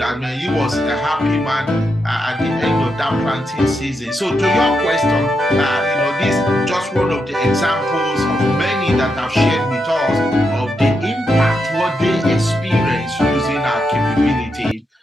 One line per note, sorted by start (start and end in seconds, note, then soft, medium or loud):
0.23 0.29 F#5 medium
0.36 0.60 G5 medium
0.47 0.68 A1 medium
0.47 0.64 D3 medium
0.47 0.64 A3 medium
0.47 0.67 D4 soft
0.47 0.65 D4 medium
0.47 0.68 F#4 soft
0.47 0.65 F#4 medium
0.47 0.68 A4 soft
0.59 0.65 A5 medium
0.71 0.92 D2 medium
0.71 0.88 D3 medium
0.71 0.89 A3 medium
0.71 0.92 D4 soft
0.71 0.89 D4 medium
0.71 0.92 F#4 soft
0.71 0.89 F#4 medium
0.71 0.92 A4 medium
0.71 1.64 A4 medium
0.71 1.64 D5 medium
0.71 0.82 F#5 medium
0.97 1.07 E5 medium
1.19 1.40 A1 medium
1.19 1.36 D3 medium
1.19 1.37 A3 medium
1.19 1.40 D4 soft
1.19 1.37 D4 medium
1.19 1.40 F#4 soft
1.19 1.37 F#4 medium
1.19 1.40 A4 medium
1.43 1.66 G1 medium
1.67 1.87 A1 medium
1.67 1.76 E3 medium
1.67 1.76 A3 loud
1.67 1.87 C4 medium
1.67 1.77 C4 medium
1.67 1.88 E4 medium
1.67 1.77 E4 loud
1.67 1.88 A4 medium
2.16 2.21 F#5 medium
2.28 2.50 G5 medium
2.38 2.59 E1 medium
2.38 2.56 E3 medium
2.38 2.56 A3 medium
2.38 2.59 C4 soft
2.38 2.56 C4 medium
2.38 2.59 E4 soft
2.38 2.56 E4 medium
2.38 2.59 A4 medium
2.51 2.56 A5 medium
2.61 2.83 A1 medium
2.61 2.79 E3 medium
2.61 2.80 A3 medium
2.61 2.83 C4 medium
2.61 2.80 C4 medium
2.61 2.83 E4 soft
2.61 2.80 E4 medium
2.61 2.83 A4 medium
2.61 3.55 A4 medium
2.61 3.55 C5 medium
2.61 2.73 F#5 medium
2.86 2.97 E5 medium
3.10 3.31 E1 medium
3.10 3.27 E3 medium
3.10 3.27 A3 medium
3.10 3.31 C4 medium
3.10 3.28 C4 medium
3.10 3.31 E4 soft
3.10 3.28 E4 medium
3.10 3.31 A4 medium
3.58 3.79 D2 medium
3.58 3.67 D3 medium
3.58 3.67 A3 medium
3.58 3.79 D4 medium
3.58 3.68 D4 medium
3.58 3.79 G4 medium
3.58 3.68 G4 medium
3.58 3.79 A4 medium
4.07 4.12 D5 medium
4.19 4.30 E5 medium
4.29 4.50 A1 medium
4.29 4.47 D3 medium
4.29 4.47 A3 medium
4.29 4.47 D4 medium
4.29 4.51 D4 soft
4.29 4.51 G4 soft
4.29 4.48 G4 medium
4.29 4.51 A4 medium
4.42 4.77 A4 medium
4.42 5.26 D5 medium
4.42 4.76 F#5 loud
4.53 4.75 D2 medium
4.53 4.71 D3 medium
4.53 4.71 A3 medium
4.53 4.71 D4 medium
4.53 4.75 D4 soft
4.53 4.75 F#4 soft
4.53 4.72 F#4 medium
4.53 4.75 A4 medium
4.78 5.46 A4 medium
4.78 5.23 E5 medium
5.02 5.23 A1 medium
5.02 5.19 D3 medium
5.02 5.19 A3 medium
5.02 5.22 D4 medium
5.02 5.20 D4 medium
5.02 5.22 F#4 soft
5.02 5.20 F#4 medium
5.02 5.22 A4 medium
5.27 5.32 D5 medium
5.39 6.70 B4 medium
5.39 6.86 D5 medium
5.39 6.91 G5 loud
5.50 5.71 G1 medium
5.50 5.59 B2 medium
5.50 5.59 D3 medium
5.50 5.60 G3 medium
5.50 5.60 B3 medium
5.50 5.70 D4 medium
5.50 5.70 G4 medium
5.50 5.60 G4 loud
5.50 5.71 B4 medium
5.99 6.05 D5 medium
6.22 6.43 D2 medium
6.22 6.39 B2 medium
6.22 6.39 D3 medium
6.22 6.40 G3 medium
6.22 6.40 B3 medium
6.22 6.43 D4 soft
6.22 6.43 G4 soft
6.22 6.40 G4 medium
6.22 6.43 B4 medium
6.22 6.46 E5 medium
6.46 6.67 G1 medium
6.46 6.63 B2 medium
6.46 6.63 D3 medium
6.46 6.64 G3 medium
6.46 6.64 B3 medium
6.46 6.67 D4 soft
6.46 6.67 G4 soft
6.46 6.64 G4 medium
6.46 6.67 B4 medium
6.46 6.97 D5 medium
6.71 6.82 B4 medium
6.84 6.86 C5 medium
6.84 6.90 D5 medium
6.90 6.95 C5 medium
6.95 7.16 D2 medium
6.95 7.12 B2 medium
6.95 7.12 D3 medium
6.95 7.13 G3 medium
6.95 7.13 B3 medium
6.95 7.16 D4 soft
6.95 7.16 G4 soft
6.95 7.13 G4 medium
6.95 7.16 B4 medium
6.95 7.40 B4 medium
6.95 7.02 D5 medium
7.09 7.19 E5 medium
7.33 7.80 G4 medium
7.33 8.25 B4 medium
7.33 7.77 D5 medium
7.43 7.64 G1 loud
7.43 7.52 B2 medium
7.43 7.53 D3 medium
7.43 7.53 G3 medium
7.43 7.53 B3 medium
7.43 7.64 D4 medium
7.43 7.64 G4 medium
7.43 7.53 G4 loud
7.43 7.64 B4 medium
7.80 9.33 G4 medium
7.80 9.41 C5 medium
8.15 8.36 D2 medium
8.15 8.33 B2 medium
8.15 8.33 D3 medium
8.15 8.33 G3 medium
8.15 8.33 B3 medium
8.15 8.36 D4 soft
8.15 8.33 G4 medium
8.15 8.36 G4 soft
8.15 8.36 B4 medium
8.39 8.60 G1 medium
8.39 8.48 B2 medium
8.39 8.48 D3 medium
8.39 8.49 G3 medium
8.39 8.49 B3 medium
8.39 8.60 D4 medium
8.39 8.49 G4 loud
8.39 8.60 G4 medium
8.39 8.60 B4 medium
8.87 9.08 D2 loud
8.87 8.96 B2 medium
8.87 8.97 D3 medium
8.87 8.97 G3 medium
8.87 8.97 B3 loud
8.87 9.08 D4 medium
8.87 8.97 G4 loud
8.87 9.08 G4 medium
8.87 9.08 B4 medium
9.35 9.56 G#1 medium
9.35 9.45 D3 medium
9.35 9.45 G#3 medium
9.35 9.45 B3 loud
9.35 9.56 D4 medium
9.35 9.56 E4 medium
9.35 9.45 E4 medium
9.35 9.56 G#4 medium
9.35 9.45 G#4 loud
9.35 10.28 B4 medium
9.35 9.46 E5 loud
9.58 9.64 F#5 medium
9.71 9.94 E5 medium
9.95 10.06 D5 medium
10.07 10.28 G#1 medium
10.07 10.25 D3 medium
10.07 10.25 G#3 medium
10.07 10.25 B3 medium
10.07 10.28 D4 medium
10.07 10.28 E4 soft
10.07 10.25 E4 medium
10.07 10.28 G#4 medium
10.07 10.25 G#4 medium
10.19 10.42 F#5 medium
10.31 10.52 G#1 loud
10.31 10.41 D3 medium
10.31 10.41 G#3 medium
10.31 10.41 B3 medium
10.31 10.52 D4 medium
10.31 10.52 E4 medium
10.31 10.41 E4 medium
10.31 10.52 G#4 medium
10.31 10.41 G#4 medium
10.43 10.54 E5 medium
10.66 10.72 D5 medium
10.78 11.00 G#1 loud
10.78 10.89 D3 medium
10.78 10.89 G#3 medium
10.78 10.89 B3 loud
10.78 11.00 D4 medium
10.78 11.00 E4 medium
10.78 10.89 E4 medium
10.78 10.89 G#4 loud
10.78 11.00 G#4 medium
10.78 10.89 E5 medium
11.03 11.26 F#5 loud
11.27 11.48 A1 medium
11.27 11.36 E3 medium
11.27 11.37 G3 medium
11.27 11.48 C4 medium
11.27 11.37 C4 loud
11.27 11.37 E4 loud
11.27 11.48 G4 medium
11.27 11.48 A4 medium
11.27 12.20 C5 medium
11.27 12.20 E5 medium
11.27 11.49 G5 loud
11.50 11.73 B5 loud
11.74 11.85 A5 loud
11.98 12.20 E1 medium
11.98 12.17 E3 medium
11.98 12.17 G3 medium
11.98 12.20 C4 medium
11.98 12.17 C4 medium
11.98 12.17 E4 medium
11.98 12.20 G4 soft
11.98 12.20 A4 medium
11.98 12.09 G5 medium
12.23 12.44 A1 loud
12.23 12.33 E3 medium
12.23 12.33 G3 medium
12.23 12.44 C4 medium
12.23 12.33 C4 medium
12.23 12.33 E4 loud
12.23 12.44 G4 medium
12.23 12.44 A4 medium
12.23 13.16 C5 medium
12.23 12.34 F#5 medium
12.46 12.57 E5 medium
12.70 12.92 E1 loud
12.70 12.81 E3 medium
12.70 12.81 G3 medium
12.70 12.92 C4 medium
12.70 12.81 C4 medium
12.70 12.81 E4 loud
12.70 12.92 G4 medium
12.70 12.92 A4 medium
12.70 12.93 A5 loud
12.94 13.17 G5 medium
13.19 13.40 D2 loud
13.19 13.29 D3 medium
13.19 13.29 A3 medium
13.19 13.40 D4 medium
13.19 13.29 D4 loud
13.19 13.40 F#4 medium
13.19 13.29 F#4 medium
13.19 13.40 A4 medium
13.19 14.13 A4 medium
13.19 14.13 D5 medium
13.19 13.30 F#5 loud
13.43 13.49 E5 medium
13.56 13.67 F#5 medium
13.79 13.90 F#5 medium
13.92 14.12 A1 medium
13.92 14.09 D3 medium
13.92 14.09 A3 medium
13.92 14.12 D4 medium
13.92 14.09 D4 medium
13.92 14.12 F#4 soft
13.92 14.10 F#4 medium
13.92 14.12 A4 medium
14.04 14.27 G5 medium
14.15 14.36 D2 medium
14.15 14.25 D3 medium
14.15 14.25 A3 medium
14.15 14.36 D4 medium
14.15 14.26 D4 medium
14.15 14.36 F#4 medium
14.15 14.26 F#4 medium
14.15 14.36 A4 medium
14.28 14.39 A5 medium
14.52 14.63 F#5 medium
14.64 14.71 A1 loud
14.64 14.71 D3 medium
14.64 14.71 A3 medium
14.64 14.71 D4 medium
14.64 14.71 F#4 medium
14.64 14.71 F#4 loud
14.64 14.71 A4 medium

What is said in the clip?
I mean he was a happy man uh, at the end of that planting season. So to your question uh, you know this just one of the examples of many that have shared with us of the impact what they experience using our capability